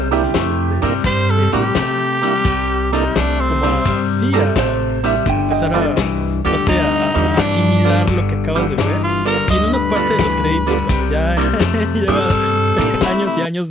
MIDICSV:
0, 0, Header, 1, 7, 480
1, 0, Start_track
1, 0, Key_signature, 0, "major"
1, 0, Tempo, 703400
1, 1674, Time_signature, 4, 2, 24, 8
1, 9182, End_track
2, 0, Start_track
2, 0, Title_t, "Upright piano"
2, 0, Program_c, 0, 0
2, 0, Note_on_c, 0, 72, 79
2, 73, Note_off_c, 0, 72, 0
2, 86, Note_on_c, 0, 64, 76
2, 87, Note_on_c, 0, 67, 92
2, 616, Note_off_c, 0, 64, 0
2, 627, Note_off_c, 0, 67, 0
2, 2972, Note_on_c, 0, 69, 67
2, 3118, Note_off_c, 0, 69, 0
2, 3131, Note_on_c, 0, 72, 73
2, 3433, Note_off_c, 0, 72, 0
2, 3450, Note_on_c, 0, 76, 75
2, 3598, Note_off_c, 0, 76, 0
2, 3612, Note_on_c, 0, 79, 82
2, 3754, Note_off_c, 0, 79, 0
2, 3757, Note_on_c, 0, 75, 67
2, 3765, Note_on_c, 0, 79, 73
2, 4209, Note_off_c, 0, 75, 0
2, 4225, Note_off_c, 0, 79, 0
2, 9182, End_track
3, 0, Start_track
3, 0, Title_t, "Tenor saxophone"
3, 0, Program_c, 1, 66
3, 722, Note_on_c, 1, 72, 87
3, 885, Note_on_c, 1, 69, 84
3, 896, Note_off_c, 1, 72, 0
3, 1035, Note_off_c, 1, 69, 0
3, 1046, Note_on_c, 1, 67, 88
3, 1972, Note_off_c, 1, 67, 0
3, 2000, Note_on_c, 1, 63, 71
3, 2164, Note_on_c, 1, 62, 71
3, 2174, Note_off_c, 1, 63, 0
3, 2322, Note_on_c, 1, 60, 71
3, 2332, Note_off_c, 1, 62, 0
3, 2784, Note_off_c, 1, 60, 0
3, 4404, Note_on_c, 1, 67, 80
3, 4555, Note_off_c, 1, 67, 0
3, 4561, Note_on_c, 1, 63, 89
3, 5046, Note_on_c, 1, 62, 85
3, 5056, Note_off_c, 1, 63, 0
3, 5507, Note_off_c, 1, 62, 0
3, 6005, Note_on_c, 1, 63, 69
3, 6156, Note_off_c, 1, 63, 0
3, 6165, Note_on_c, 1, 65, 69
3, 6315, Note_off_c, 1, 65, 0
3, 6324, Note_on_c, 1, 70, 78
3, 6475, Note_off_c, 1, 70, 0
3, 6485, Note_on_c, 1, 75, 81
3, 6636, Note_off_c, 1, 75, 0
3, 6641, Note_on_c, 1, 71, 84
3, 7571, Note_off_c, 1, 71, 0
3, 8245, Note_on_c, 1, 69, 98
3, 8891, Note_on_c, 1, 64, 82
3, 8901, Note_off_c, 1, 69, 0
3, 9038, Note_off_c, 1, 64, 0
3, 9049, Note_on_c, 1, 64, 72
3, 9182, Note_off_c, 1, 64, 0
3, 9182, End_track
4, 0, Start_track
4, 0, Title_t, "Tonewheel organ"
4, 0, Program_c, 2, 16
4, 76, Note_on_c, 2, 58, 84
4, 78, Note_on_c, 2, 62, 72
4, 79, Note_on_c, 2, 64, 79
4, 84, Note_on_c, 2, 67, 92
4, 155, Note_off_c, 2, 58, 0
4, 157, Note_off_c, 2, 62, 0
4, 157, Note_off_c, 2, 64, 0
4, 159, Note_off_c, 2, 67, 0
4, 560, Note_on_c, 2, 58, 76
4, 561, Note_on_c, 2, 62, 70
4, 564, Note_on_c, 2, 64, 75
4, 568, Note_on_c, 2, 70, 91
4, 637, Note_off_c, 2, 58, 0
4, 638, Note_off_c, 2, 62, 0
4, 639, Note_off_c, 2, 64, 0
4, 641, Note_off_c, 2, 70, 0
4, 1042, Note_on_c, 2, 58, 66
4, 1043, Note_on_c, 2, 62, 63
4, 1045, Note_on_c, 2, 64, 64
4, 1046, Note_on_c, 2, 67, 75
4, 1118, Note_off_c, 2, 58, 0
4, 1119, Note_off_c, 2, 62, 0
4, 1120, Note_off_c, 2, 64, 0
4, 1120, Note_off_c, 2, 67, 0
4, 1511, Note_on_c, 2, 58, 68
4, 1516, Note_on_c, 2, 62, 57
4, 1519, Note_on_c, 2, 64, 60
4, 1522, Note_on_c, 2, 67, 75
4, 1593, Note_off_c, 2, 58, 0
4, 1595, Note_off_c, 2, 62, 0
4, 1596, Note_off_c, 2, 64, 0
4, 1598, Note_off_c, 2, 67, 0
4, 1995, Note_on_c, 2, 58, 73
4, 1998, Note_on_c, 2, 62, 55
4, 2000, Note_on_c, 2, 64, 66
4, 2002, Note_on_c, 2, 69, 77
4, 2074, Note_off_c, 2, 58, 0
4, 2076, Note_off_c, 2, 62, 0
4, 2077, Note_off_c, 2, 64, 0
4, 2078, Note_off_c, 2, 69, 0
4, 2474, Note_on_c, 2, 58, 64
4, 2475, Note_on_c, 2, 62, 57
4, 2478, Note_on_c, 2, 64, 63
4, 2480, Note_on_c, 2, 67, 67
4, 2554, Note_off_c, 2, 58, 0
4, 2554, Note_off_c, 2, 62, 0
4, 2556, Note_off_c, 2, 64, 0
4, 2557, Note_off_c, 2, 67, 0
4, 2953, Note_on_c, 2, 58, 66
4, 2957, Note_on_c, 2, 62, 57
4, 2959, Note_on_c, 2, 64, 61
4, 2961, Note_on_c, 2, 70, 72
4, 3033, Note_off_c, 2, 58, 0
4, 3036, Note_off_c, 2, 62, 0
4, 3036, Note_off_c, 2, 64, 0
4, 3037, Note_off_c, 2, 70, 0
4, 3435, Note_on_c, 2, 58, 69
4, 3438, Note_on_c, 2, 62, 73
4, 3441, Note_on_c, 2, 64, 69
4, 3444, Note_on_c, 2, 67, 80
4, 3515, Note_off_c, 2, 58, 0
4, 3516, Note_off_c, 2, 62, 0
4, 3518, Note_off_c, 2, 64, 0
4, 3519, Note_off_c, 2, 67, 0
4, 3916, Note_on_c, 2, 59, 80
4, 3918, Note_on_c, 2, 62, 75
4, 3922, Note_on_c, 2, 65, 70
4, 3926, Note_on_c, 2, 69, 94
4, 3995, Note_off_c, 2, 59, 0
4, 3996, Note_off_c, 2, 62, 0
4, 3998, Note_off_c, 2, 65, 0
4, 4000, Note_off_c, 2, 69, 0
4, 4399, Note_on_c, 2, 62, 62
4, 4400, Note_on_c, 2, 59, 63
4, 4403, Note_on_c, 2, 65, 58
4, 4406, Note_on_c, 2, 69, 67
4, 4477, Note_off_c, 2, 59, 0
4, 4477, Note_off_c, 2, 62, 0
4, 4479, Note_off_c, 2, 65, 0
4, 4480, Note_off_c, 2, 69, 0
4, 4875, Note_on_c, 2, 59, 68
4, 4877, Note_on_c, 2, 62, 63
4, 4881, Note_on_c, 2, 65, 60
4, 4883, Note_on_c, 2, 67, 78
4, 4955, Note_off_c, 2, 59, 0
4, 4956, Note_off_c, 2, 62, 0
4, 4958, Note_off_c, 2, 65, 0
4, 4959, Note_off_c, 2, 67, 0
4, 5354, Note_on_c, 2, 59, 64
4, 5355, Note_on_c, 2, 62, 58
4, 5357, Note_on_c, 2, 65, 62
4, 5360, Note_on_c, 2, 69, 72
4, 5434, Note_off_c, 2, 59, 0
4, 5435, Note_off_c, 2, 62, 0
4, 5436, Note_off_c, 2, 65, 0
4, 5438, Note_off_c, 2, 69, 0
4, 5836, Note_on_c, 2, 59, 74
4, 5836, Note_on_c, 2, 62, 70
4, 5840, Note_on_c, 2, 65, 75
4, 5843, Note_on_c, 2, 67, 88
4, 5915, Note_off_c, 2, 59, 0
4, 5916, Note_off_c, 2, 62, 0
4, 5918, Note_off_c, 2, 65, 0
4, 5919, Note_off_c, 2, 67, 0
4, 6314, Note_on_c, 2, 59, 69
4, 6317, Note_on_c, 2, 62, 58
4, 6319, Note_on_c, 2, 65, 62
4, 6321, Note_on_c, 2, 69, 70
4, 6395, Note_off_c, 2, 59, 0
4, 6396, Note_off_c, 2, 62, 0
4, 6397, Note_off_c, 2, 65, 0
4, 6398, Note_off_c, 2, 69, 0
4, 6792, Note_on_c, 2, 59, 74
4, 6792, Note_on_c, 2, 62, 64
4, 6796, Note_on_c, 2, 65, 65
4, 6800, Note_on_c, 2, 69, 76
4, 6873, Note_off_c, 2, 59, 0
4, 6874, Note_off_c, 2, 62, 0
4, 6876, Note_off_c, 2, 65, 0
4, 6878, Note_off_c, 2, 69, 0
4, 7278, Note_on_c, 2, 59, 69
4, 7279, Note_on_c, 2, 62, 60
4, 7283, Note_on_c, 2, 65, 63
4, 7285, Note_on_c, 2, 69, 75
4, 7356, Note_off_c, 2, 59, 0
4, 7357, Note_off_c, 2, 62, 0
4, 7359, Note_off_c, 2, 65, 0
4, 7360, Note_off_c, 2, 69, 0
4, 7758, Note_on_c, 2, 58, 83
4, 7760, Note_on_c, 2, 62, 74
4, 7761, Note_on_c, 2, 64, 76
4, 7765, Note_on_c, 2, 67, 88
4, 7836, Note_off_c, 2, 58, 0
4, 7838, Note_off_c, 2, 62, 0
4, 7838, Note_off_c, 2, 64, 0
4, 7840, Note_off_c, 2, 67, 0
4, 8240, Note_on_c, 2, 58, 67
4, 8242, Note_on_c, 2, 62, 60
4, 8243, Note_on_c, 2, 64, 58
4, 8246, Note_on_c, 2, 67, 81
4, 8317, Note_off_c, 2, 58, 0
4, 8318, Note_off_c, 2, 62, 0
4, 8319, Note_off_c, 2, 64, 0
4, 8320, Note_off_c, 2, 67, 0
4, 8719, Note_on_c, 2, 58, 65
4, 8722, Note_on_c, 2, 62, 62
4, 8725, Note_on_c, 2, 64, 64
4, 8726, Note_on_c, 2, 67, 80
4, 8797, Note_off_c, 2, 58, 0
4, 8798, Note_off_c, 2, 62, 0
4, 8800, Note_off_c, 2, 64, 0
4, 8801, Note_off_c, 2, 67, 0
4, 9182, End_track
5, 0, Start_track
5, 0, Title_t, "Clean electric guitar"
5, 0, Program_c, 3, 27
5, 79, Note_on_c, 3, 48, 56
5, 83, Note_on_c, 3, 55, 71
5, 218, Note_off_c, 3, 48, 0
5, 220, Note_off_c, 3, 55, 0
5, 232, Note_on_c, 3, 48, 81
5, 234, Note_on_c, 3, 57, 82
5, 527, Note_off_c, 3, 48, 0
5, 528, Note_off_c, 3, 57, 0
5, 560, Note_on_c, 3, 48, 74
5, 564, Note_on_c, 3, 55, 84
5, 698, Note_off_c, 3, 48, 0
5, 700, Note_off_c, 3, 55, 0
5, 713, Note_on_c, 3, 48, 70
5, 720, Note_on_c, 3, 55, 86
5, 1007, Note_off_c, 3, 48, 0
5, 1010, Note_off_c, 3, 55, 0
5, 1040, Note_on_c, 3, 48, 62
5, 1043, Note_on_c, 3, 55, 75
5, 1178, Note_off_c, 3, 48, 0
5, 1180, Note_off_c, 3, 55, 0
5, 1193, Note_on_c, 3, 48, 65
5, 1196, Note_on_c, 3, 57, 83
5, 1487, Note_off_c, 3, 48, 0
5, 1489, Note_off_c, 3, 57, 0
5, 1521, Note_on_c, 3, 48, 58
5, 1523, Note_on_c, 3, 55, 75
5, 1659, Note_off_c, 3, 48, 0
5, 1660, Note_off_c, 3, 55, 0
5, 1676, Note_on_c, 3, 48, 74
5, 1677, Note_on_c, 3, 55, 74
5, 1969, Note_off_c, 3, 48, 0
5, 1969, Note_off_c, 3, 55, 0
5, 1997, Note_on_c, 3, 48, 61
5, 2001, Note_on_c, 3, 55, 63
5, 2137, Note_off_c, 3, 48, 0
5, 2139, Note_off_c, 3, 55, 0
5, 2153, Note_on_c, 3, 48, 71
5, 2156, Note_on_c, 3, 57, 74
5, 2447, Note_off_c, 3, 48, 0
5, 2449, Note_off_c, 3, 57, 0
5, 2480, Note_on_c, 3, 48, 69
5, 2482, Note_on_c, 3, 55, 75
5, 2618, Note_off_c, 3, 48, 0
5, 2619, Note_off_c, 3, 55, 0
5, 2627, Note_on_c, 3, 48, 69
5, 2631, Note_on_c, 3, 55, 82
5, 2924, Note_off_c, 3, 48, 0
5, 2926, Note_off_c, 3, 55, 0
5, 2958, Note_on_c, 3, 48, 57
5, 2959, Note_on_c, 3, 55, 68
5, 3097, Note_off_c, 3, 48, 0
5, 3098, Note_off_c, 3, 55, 0
5, 3109, Note_on_c, 3, 48, 70
5, 3111, Note_on_c, 3, 57, 70
5, 3405, Note_off_c, 3, 48, 0
5, 3406, Note_off_c, 3, 57, 0
5, 3438, Note_on_c, 3, 48, 62
5, 3441, Note_on_c, 3, 55, 74
5, 3578, Note_off_c, 3, 48, 0
5, 3579, Note_off_c, 3, 55, 0
5, 3588, Note_on_c, 3, 43, 70
5, 3590, Note_on_c, 3, 50, 81
5, 3885, Note_off_c, 3, 43, 0
5, 3886, Note_off_c, 3, 50, 0
5, 3913, Note_on_c, 3, 43, 56
5, 3915, Note_on_c, 3, 50, 66
5, 4055, Note_off_c, 3, 43, 0
5, 4056, Note_off_c, 3, 50, 0
5, 4068, Note_on_c, 3, 43, 67
5, 4071, Note_on_c, 3, 52, 80
5, 4365, Note_off_c, 3, 43, 0
5, 4367, Note_off_c, 3, 52, 0
5, 4399, Note_on_c, 3, 43, 63
5, 4402, Note_on_c, 3, 50, 75
5, 4538, Note_off_c, 3, 43, 0
5, 4540, Note_off_c, 3, 50, 0
5, 4548, Note_on_c, 3, 43, 81
5, 4554, Note_on_c, 3, 50, 77
5, 4845, Note_off_c, 3, 43, 0
5, 4848, Note_off_c, 3, 50, 0
5, 4877, Note_on_c, 3, 43, 71
5, 4880, Note_on_c, 3, 50, 68
5, 5017, Note_off_c, 3, 43, 0
5, 5019, Note_off_c, 3, 50, 0
5, 5029, Note_on_c, 3, 43, 75
5, 5033, Note_on_c, 3, 52, 69
5, 5326, Note_off_c, 3, 43, 0
5, 5328, Note_off_c, 3, 52, 0
5, 5358, Note_on_c, 3, 43, 66
5, 5362, Note_on_c, 3, 50, 73
5, 5498, Note_off_c, 3, 43, 0
5, 5500, Note_off_c, 3, 50, 0
5, 5512, Note_on_c, 3, 43, 71
5, 5517, Note_on_c, 3, 50, 79
5, 5807, Note_off_c, 3, 43, 0
5, 5810, Note_off_c, 3, 50, 0
5, 5837, Note_on_c, 3, 43, 61
5, 5840, Note_on_c, 3, 50, 73
5, 5978, Note_off_c, 3, 43, 0
5, 5979, Note_off_c, 3, 50, 0
5, 5990, Note_on_c, 3, 43, 72
5, 5995, Note_on_c, 3, 52, 79
5, 6286, Note_off_c, 3, 43, 0
5, 6289, Note_off_c, 3, 52, 0
5, 6315, Note_on_c, 3, 43, 71
5, 6317, Note_on_c, 3, 50, 86
5, 6457, Note_off_c, 3, 43, 0
5, 6457, Note_off_c, 3, 50, 0
5, 6469, Note_on_c, 3, 43, 70
5, 6474, Note_on_c, 3, 50, 83
5, 6766, Note_off_c, 3, 43, 0
5, 6769, Note_off_c, 3, 50, 0
5, 6797, Note_on_c, 3, 43, 57
5, 6800, Note_on_c, 3, 50, 72
5, 6937, Note_off_c, 3, 43, 0
5, 6939, Note_off_c, 3, 50, 0
5, 6951, Note_on_c, 3, 43, 82
5, 6954, Note_on_c, 3, 52, 70
5, 7247, Note_off_c, 3, 43, 0
5, 7248, Note_off_c, 3, 52, 0
5, 7282, Note_on_c, 3, 43, 65
5, 7286, Note_on_c, 3, 50, 79
5, 7420, Note_off_c, 3, 43, 0
5, 7422, Note_off_c, 3, 50, 0
5, 7434, Note_on_c, 3, 48, 71
5, 7437, Note_on_c, 3, 55, 84
5, 7728, Note_off_c, 3, 48, 0
5, 7730, Note_off_c, 3, 55, 0
5, 7759, Note_on_c, 3, 48, 65
5, 7764, Note_on_c, 3, 55, 73
5, 7898, Note_off_c, 3, 48, 0
5, 7901, Note_off_c, 3, 55, 0
5, 7912, Note_on_c, 3, 48, 71
5, 7914, Note_on_c, 3, 57, 83
5, 8207, Note_off_c, 3, 48, 0
5, 8208, Note_off_c, 3, 57, 0
5, 8245, Note_on_c, 3, 48, 66
5, 8245, Note_on_c, 3, 55, 72
5, 8381, Note_off_c, 3, 48, 0
5, 8381, Note_off_c, 3, 55, 0
5, 8392, Note_on_c, 3, 48, 74
5, 8397, Note_on_c, 3, 55, 77
5, 8687, Note_off_c, 3, 48, 0
5, 8690, Note_off_c, 3, 55, 0
5, 8724, Note_on_c, 3, 48, 64
5, 8728, Note_on_c, 3, 55, 69
5, 8861, Note_off_c, 3, 48, 0
5, 8863, Note_off_c, 3, 55, 0
5, 8879, Note_on_c, 3, 48, 67
5, 8882, Note_on_c, 3, 57, 73
5, 9170, Note_off_c, 3, 48, 0
5, 9172, Note_off_c, 3, 57, 0
5, 9182, End_track
6, 0, Start_track
6, 0, Title_t, "Upright bass"
6, 0, Program_c, 4, 32
6, 0, Note_on_c, 4, 36, 80
6, 169, Note_off_c, 4, 36, 0
6, 236, Note_on_c, 4, 41, 87
6, 518, Note_off_c, 4, 41, 0
6, 563, Note_on_c, 4, 43, 80
6, 695, Note_off_c, 4, 43, 0
6, 712, Note_on_c, 4, 43, 88
6, 995, Note_off_c, 4, 43, 0
6, 1047, Note_on_c, 4, 45, 72
6, 1177, Note_off_c, 4, 45, 0
6, 1197, Note_on_c, 4, 48, 77
6, 1611, Note_off_c, 4, 48, 0
6, 1670, Note_on_c, 4, 36, 84
6, 2088, Note_off_c, 4, 36, 0
6, 2153, Note_on_c, 4, 36, 81
6, 2569, Note_off_c, 4, 36, 0
6, 2632, Note_on_c, 4, 43, 79
6, 3049, Note_off_c, 4, 43, 0
6, 3111, Note_on_c, 4, 33, 73
6, 3528, Note_off_c, 4, 33, 0
6, 3592, Note_on_c, 4, 31, 81
6, 4009, Note_off_c, 4, 31, 0
6, 4076, Note_on_c, 4, 36, 80
6, 4358, Note_off_c, 4, 36, 0
6, 4401, Note_on_c, 4, 38, 79
6, 4534, Note_off_c, 4, 38, 0
6, 4551, Note_on_c, 4, 38, 77
6, 4835, Note_off_c, 4, 38, 0
6, 4881, Note_on_c, 4, 40, 76
6, 5014, Note_off_c, 4, 40, 0
6, 5036, Note_on_c, 4, 43, 85
6, 5451, Note_off_c, 4, 43, 0
6, 5510, Note_on_c, 4, 31, 83
6, 5928, Note_off_c, 4, 31, 0
6, 5991, Note_on_c, 4, 31, 81
6, 6408, Note_off_c, 4, 31, 0
6, 6469, Note_on_c, 4, 38, 87
6, 6888, Note_off_c, 4, 38, 0
6, 6953, Note_on_c, 4, 38, 81
6, 7369, Note_off_c, 4, 38, 0
6, 7434, Note_on_c, 4, 36, 81
6, 7850, Note_off_c, 4, 36, 0
6, 7912, Note_on_c, 4, 41, 84
6, 8196, Note_off_c, 4, 41, 0
6, 8241, Note_on_c, 4, 43, 83
6, 8374, Note_off_c, 4, 43, 0
6, 8396, Note_on_c, 4, 43, 84
6, 8678, Note_off_c, 4, 43, 0
6, 8722, Note_on_c, 4, 45, 71
6, 8855, Note_off_c, 4, 45, 0
6, 8878, Note_on_c, 4, 48, 77
6, 9182, Note_off_c, 4, 48, 0
6, 9182, End_track
7, 0, Start_track
7, 0, Title_t, "Drums"
7, 77, Note_on_c, 9, 42, 47
7, 145, Note_off_c, 9, 42, 0
7, 231, Note_on_c, 9, 42, 71
7, 234, Note_on_c, 9, 38, 97
7, 300, Note_off_c, 9, 42, 0
7, 302, Note_off_c, 9, 38, 0
7, 559, Note_on_c, 9, 42, 49
7, 627, Note_off_c, 9, 42, 0
7, 711, Note_on_c, 9, 36, 105
7, 712, Note_on_c, 9, 42, 80
7, 780, Note_off_c, 9, 36, 0
7, 780, Note_off_c, 9, 42, 0
7, 1040, Note_on_c, 9, 42, 55
7, 1109, Note_off_c, 9, 42, 0
7, 1191, Note_on_c, 9, 42, 78
7, 1194, Note_on_c, 9, 38, 98
7, 1260, Note_off_c, 9, 42, 0
7, 1262, Note_off_c, 9, 38, 0
7, 1520, Note_on_c, 9, 42, 58
7, 1588, Note_off_c, 9, 42, 0
7, 1670, Note_on_c, 9, 42, 73
7, 1671, Note_on_c, 9, 36, 108
7, 1738, Note_off_c, 9, 42, 0
7, 1739, Note_off_c, 9, 36, 0
7, 1999, Note_on_c, 9, 42, 61
7, 2067, Note_off_c, 9, 42, 0
7, 2152, Note_on_c, 9, 42, 72
7, 2154, Note_on_c, 9, 38, 91
7, 2220, Note_off_c, 9, 42, 0
7, 2223, Note_off_c, 9, 38, 0
7, 2479, Note_on_c, 9, 42, 55
7, 2547, Note_off_c, 9, 42, 0
7, 2630, Note_on_c, 9, 42, 82
7, 2631, Note_on_c, 9, 36, 108
7, 2698, Note_off_c, 9, 42, 0
7, 2699, Note_off_c, 9, 36, 0
7, 2957, Note_on_c, 9, 42, 57
7, 3026, Note_off_c, 9, 42, 0
7, 3110, Note_on_c, 9, 36, 80
7, 3110, Note_on_c, 9, 42, 77
7, 3113, Note_on_c, 9, 38, 101
7, 3179, Note_off_c, 9, 36, 0
7, 3179, Note_off_c, 9, 42, 0
7, 3181, Note_off_c, 9, 38, 0
7, 3436, Note_on_c, 9, 42, 57
7, 3505, Note_off_c, 9, 42, 0
7, 3588, Note_on_c, 9, 42, 76
7, 3590, Note_on_c, 9, 36, 97
7, 3656, Note_off_c, 9, 42, 0
7, 3658, Note_off_c, 9, 36, 0
7, 3916, Note_on_c, 9, 42, 53
7, 3984, Note_off_c, 9, 42, 0
7, 4072, Note_on_c, 9, 42, 70
7, 4074, Note_on_c, 9, 38, 97
7, 4140, Note_off_c, 9, 42, 0
7, 4143, Note_off_c, 9, 38, 0
7, 4399, Note_on_c, 9, 42, 54
7, 4467, Note_off_c, 9, 42, 0
7, 4550, Note_on_c, 9, 42, 76
7, 4551, Note_on_c, 9, 36, 113
7, 4618, Note_off_c, 9, 42, 0
7, 4619, Note_off_c, 9, 36, 0
7, 4878, Note_on_c, 9, 42, 53
7, 4947, Note_off_c, 9, 42, 0
7, 5029, Note_on_c, 9, 42, 81
7, 5032, Note_on_c, 9, 38, 113
7, 5097, Note_off_c, 9, 42, 0
7, 5100, Note_off_c, 9, 38, 0
7, 5357, Note_on_c, 9, 42, 54
7, 5425, Note_off_c, 9, 42, 0
7, 5510, Note_on_c, 9, 36, 105
7, 5510, Note_on_c, 9, 42, 76
7, 5578, Note_off_c, 9, 42, 0
7, 5579, Note_off_c, 9, 36, 0
7, 5837, Note_on_c, 9, 42, 59
7, 5905, Note_off_c, 9, 42, 0
7, 5990, Note_on_c, 9, 42, 66
7, 5993, Note_on_c, 9, 38, 90
7, 6058, Note_off_c, 9, 42, 0
7, 6061, Note_off_c, 9, 38, 0
7, 6318, Note_on_c, 9, 42, 58
7, 6387, Note_off_c, 9, 42, 0
7, 6468, Note_on_c, 9, 42, 82
7, 6470, Note_on_c, 9, 36, 107
7, 6536, Note_off_c, 9, 42, 0
7, 6539, Note_off_c, 9, 36, 0
7, 6796, Note_on_c, 9, 42, 53
7, 6864, Note_off_c, 9, 42, 0
7, 6951, Note_on_c, 9, 42, 82
7, 6952, Note_on_c, 9, 36, 74
7, 6954, Note_on_c, 9, 38, 115
7, 7020, Note_off_c, 9, 36, 0
7, 7020, Note_off_c, 9, 42, 0
7, 7022, Note_off_c, 9, 38, 0
7, 7281, Note_on_c, 9, 42, 59
7, 7284, Note_on_c, 9, 38, 31
7, 7349, Note_off_c, 9, 42, 0
7, 7352, Note_off_c, 9, 38, 0
7, 7433, Note_on_c, 9, 36, 98
7, 7435, Note_on_c, 9, 42, 84
7, 7502, Note_off_c, 9, 36, 0
7, 7504, Note_off_c, 9, 42, 0
7, 7762, Note_on_c, 9, 42, 53
7, 7830, Note_off_c, 9, 42, 0
7, 7916, Note_on_c, 9, 42, 65
7, 7918, Note_on_c, 9, 38, 94
7, 7984, Note_off_c, 9, 42, 0
7, 7987, Note_off_c, 9, 38, 0
7, 8239, Note_on_c, 9, 42, 49
7, 8307, Note_off_c, 9, 42, 0
7, 8394, Note_on_c, 9, 36, 101
7, 8395, Note_on_c, 9, 42, 72
7, 8462, Note_off_c, 9, 36, 0
7, 8463, Note_off_c, 9, 42, 0
7, 8721, Note_on_c, 9, 42, 49
7, 8790, Note_off_c, 9, 42, 0
7, 8875, Note_on_c, 9, 42, 74
7, 8878, Note_on_c, 9, 38, 108
7, 8944, Note_off_c, 9, 42, 0
7, 8946, Note_off_c, 9, 38, 0
7, 9182, End_track
0, 0, End_of_file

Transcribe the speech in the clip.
así, este, eh, como a, sí, a, empezar a no sé, a, asimilar lo que acabas de ver. Y en una parte de los créditos, cuando ya lleva años y años